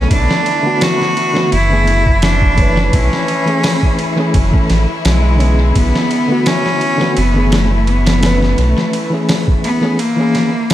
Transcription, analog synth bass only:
0, 0, Header, 1, 2, 480
1, 0, Start_track
1, 0, Tempo, 705882
1, 73, Time_signature, 4, 2, 24, 8
1, 7303, End_track
2, 0, Start_track
2, 0, Title_t, "Analog synth bass"
2, 0, Program_c, 0, 38
2, 77, Note_on_c, 0, 35, 103
2, 190, Note_off_c, 0, 35, 0
2, 1039, Note_on_c, 0, 30, 94
2, 1975, Note_off_c, 0, 30, 0
2, 1996, Note_on_c, 0, 35, 96
2, 2110, Note_off_c, 0, 35, 0
2, 2956, Note_on_c, 0, 30, 88
2, 3070, Note_off_c, 0, 30, 0
2, 3198, Note_on_c, 0, 33, 80
2, 3311, Note_off_c, 0, 33, 0
2, 3437, Note_on_c, 0, 35, 100
2, 3894, Note_off_c, 0, 35, 0
2, 3918, Note_on_c, 0, 35, 95
2, 4031, Note_off_c, 0, 35, 0
2, 4881, Note_on_c, 0, 30, 98
2, 5816, Note_off_c, 0, 30, 0
2, 5837, Note_on_c, 0, 35, 96
2, 5950, Note_off_c, 0, 35, 0
2, 7303, End_track
0, 0, End_of_file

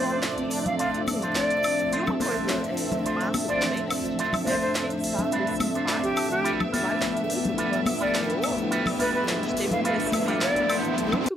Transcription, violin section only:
0, 0, Header, 1, 2, 480
1, 0, Start_track
1, 0, Tempo, 566038
1, 1632, Time_signature, 4, 2, 24, 8
1, 9571, End_track
2, 0, Start_track
2, 0, Title_t, "Violin section"
2, 0, Program_c, 0, 48
2, 0, Note_on_c, 0, 60, 71
2, 0, Note_on_c, 0, 69, 67
2, 0, Note_on_c, 0, 74, 82
2, 1600, Note_off_c, 0, 74, 0
2, 1636, Note_on_c, 0, 76, 89
2, 5440, Note_off_c, 0, 60, 0
2, 5472, Note_on_c, 0, 67, 73
2, 5473, Note_on_c, 0, 59, 73
2, 7361, Note_off_c, 0, 69, 0
2, 7392, Note_on_c, 0, 71, 69
2, 9038, Note_off_c, 0, 59, 0
2, 9055, Note_off_c, 0, 71, 0
2, 9066, Note_on_c, 0, 69, 79
2, 9571, Note_off_c, 0, 67, 0
2, 9571, Note_off_c, 0, 69, 0
2, 9571, Note_off_c, 0, 76, 0
2, 9571, End_track
0, 0, End_of_file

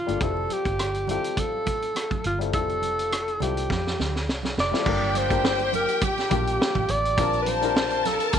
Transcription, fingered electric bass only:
0, 0, Header, 1, 2, 480
1, 0, Start_track
1, 0, Tempo, 581395
1, 168, Time_signature, 4, 2, 24, 8
1, 6924, End_track
2, 0, Start_track
2, 0, Title_t, "Fingered electric bass"
2, 0, Program_c, 0, 33
2, 69, Note_on_c, 0, 31, 76
2, 160, Note_off_c, 0, 31, 0
2, 176, Note_on_c, 0, 29, 96
2, 381, Note_off_c, 0, 29, 0
2, 543, Note_on_c, 0, 31, 78
2, 957, Note_off_c, 0, 31, 0
2, 1861, Note_on_c, 0, 31, 84
2, 2097, Note_off_c, 0, 31, 0
2, 2097, Note_on_c, 0, 29, 87
2, 2781, Note_off_c, 0, 29, 0
2, 2820, Note_on_c, 0, 36, 74
2, 3024, Note_off_c, 0, 36, 0
2, 3059, Note_on_c, 0, 41, 86
2, 3264, Note_off_c, 0, 41, 0
2, 3298, Note_on_c, 0, 38, 84
2, 3541, Note_off_c, 0, 38, 0
2, 3541, Note_on_c, 0, 36, 82
2, 3745, Note_off_c, 0, 36, 0
2, 3777, Note_on_c, 0, 29, 81
2, 3887, Note_off_c, 0, 29, 0
2, 4017, Note_on_c, 0, 31, 100
2, 4829, Note_off_c, 0, 31, 0
2, 5216, Note_on_c, 0, 34, 84
2, 5420, Note_off_c, 0, 34, 0
2, 5580, Note_on_c, 0, 33, 80
2, 5675, Note_off_c, 0, 33, 0
2, 5691, Note_on_c, 0, 33, 97
2, 5931, Note_off_c, 0, 33, 0
2, 5931, Note_on_c, 0, 34, 102
2, 6744, Note_off_c, 0, 34, 0
2, 6924, End_track
0, 0, End_of_file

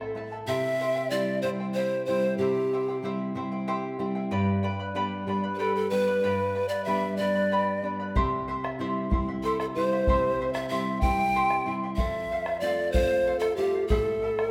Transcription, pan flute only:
0, 0, Header, 1, 2, 480
1, 0, Start_track
1, 0, Tempo, 638978
1, 360, Time_signature, 6, 3, 24, 8
1, 10892, End_track
2, 0, Start_track
2, 0, Title_t, "Pan flute"
2, 0, Program_c, 0, 75
2, 0, Note_on_c, 0, 69, 92
2, 89, Note_off_c, 0, 69, 0
2, 354, Note_on_c, 0, 76, 114
2, 830, Note_on_c, 0, 74, 96
2, 842, Note_off_c, 0, 76, 0
2, 1062, Note_off_c, 0, 74, 0
2, 1066, Note_on_c, 0, 72, 94
2, 1122, Note_off_c, 0, 72, 0
2, 1307, Note_on_c, 0, 72, 86
2, 1537, Note_off_c, 0, 72, 0
2, 1543, Note_on_c, 0, 72, 87
2, 1775, Note_off_c, 0, 72, 0
2, 1787, Note_on_c, 0, 67, 84
2, 2305, Note_off_c, 0, 67, 0
2, 4170, Note_on_c, 0, 71, 61
2, 4200, Note_on_c, 0, 69, 73
2, 4212, Note_off_c, 0, 71, 0
2, 4317, Note_off_c, 0, 69, 0
2, 4322, Note_on_c, 0, 69, 78
2, 4426, Note_off_c, 0, 69, 0
2, 4431, Note_on_c, 0, 71, 107
2, 5007, Note_off_c, 0, 71, 0
2, 5023, Note_on_c, 0, 74, 90
2, 5137, Note_off_c, 0, 74, 0
2, 5141, Note_on_c, 0, 76, 95
2, 5375, Note_off_c, 0, 76, 0
2, 5384, Note_on_c, 0, 74, 98
2, 5904, Note_off_c, 0, 74, 0
2, 7087, Note_on_c, 0, 69, 80
2, 7197, Note_off_c, 0, 69, 0
2, 7214, Note_on_c, 0, 69, 75
2, 7259, Note_off_c, 0, 69, 0
2, 7323, Note_on_c, 0, 72, 100
2, 7893, Note_off_c, 0, 72, 0
2, 7915, Note_on_c, 0, 76, 84
2, 8023, Note_off_c, 0, 76, 0
2, 8028, Note_on_c, 0, 76, 97
2, 8269, Note_on_c, 0, 79, 119
2, 8281, Note_off_c, 0, 76, 0
2, 8816, Note_off_c, 0, 79, 0
2, 8984, Note_on_c, 0, 76, 100
2, 9466, Note_on_c, 0, 74, 94
2, 9478, Note_off_c, 0, 76, 0
2, 9705, Note_on_c, 0, 72, 108
2, 9716, Note_off_c, 0, 74, 0
2, 10058, Note_off_c, 0, 72, 0
2, 10062, Note_on_c, 0, 69, 82
2, 10188, Note_on_c, 0, 67, 87
2, 10199, Note_off_c, 0, 69, 0
2, 10419, Note_off_c, 0, 67, 0
2, 10423, Note_on_c, 0, 68, 84
2, 10506, Note_off_c, 0, 68, 0
2, 10506, Note_on_c, 0, 69, 84
2, 10892, Note_off_c, 0, 69, 0
2, 10892, End_track
0, 0, End_of_file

